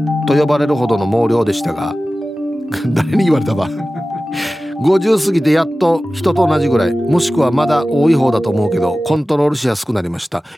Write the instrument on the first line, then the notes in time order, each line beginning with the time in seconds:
marimba
Already playing: D#3 D4
0.07 G5
0.23 D4
0.37 D5
0.52 D4
0.69 G5
0.84 F5
1.00 G5
1.16 D4
1.31 D5
1.45 D4
1.61 G5
1.76 D4
1.91 G4
2.07 D4
2.22 D5
2.37 D4
2.53 C4
2.68 D4
2.85 D#3
3.00 A#3
3.16 G5
3.31 D4
3.48 D5
3.62 D4
3.79 G5
3.96 F5
4.10 G5
4.27 D4
4.44 D5
4.60 D4
4.75 G5
4.91 D4
5.07 G4
5.23 D4
5.42 D5
5.56 D4
5.71 C4
5.87 D4
6.04 G2
6.21 F4
6.36 F5
6.51 A#4
6.67 A#3
6.82 F4
6.99 G4
7.12 F4
7.27 A#3
7.42 F4
7.58 F5
7.72 A#4
7.88 A#3
8.03 F4
8.19 F5
8.34 A#4
8.48 C5
8.65 A#4
8.79 F5
8.94 A#4
9.09 A2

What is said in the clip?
と呼ばれるほどの毛量でしたが誰に言われたば？50過ぎてやっと人と同じぐらい。もしくはまだ多い方だと思うけどコントロールしやすくなりました。